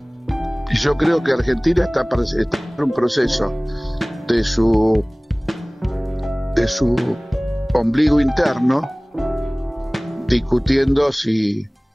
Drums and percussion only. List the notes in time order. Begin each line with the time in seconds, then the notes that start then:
0.13 closed hi-hat
0.29 kick, closed hi-hat
0.69 closed hi-hat
1.04 snare, clap, closed hi-hat
1.40 kick, closed hi-hat
1.77 kick, closed hi-hat
2.15 kick, closed hi-hat
2.53 snare, clap, closed hi-hat
2.92 closed hi-hat
3.10 closed hi-hat
3.26 closed hi-hat
3.65 closed hi-hat
4.00 snare, clap, closed hi-hat
4.36 closed hi-hat
4.72 kick, closed hi-hat
4.95 kick
5.12 closed hi-hat
5.31 kick, closed hi-hat
5.48 snare, clap, closed hi-hat
5.85 kick, closed hi-hat
6.22 closed hi-hat
6.61 closed hi-hat
6.83 closed hi-hat
6.97 snare, clap, closed hi-hat
7.32 kick, closed hi-hat
7.54 closed hi-hat
7.69 kick, closed hi-hat
8.07 kick, closed hi-hat
8.28 closed hi-hat
8.45 snare, clap, closed hi-hat
8.85 open hi-hat
9.03 closed hi-hat
9.19 closed hi-hat
9.58 closed hi-hat
9.79 closed hi-hat
9.94 snare, clap, closed hi-hat
10.29 kick, closed hi-hat
10.65 kick, closed hi-hat
10.88 kick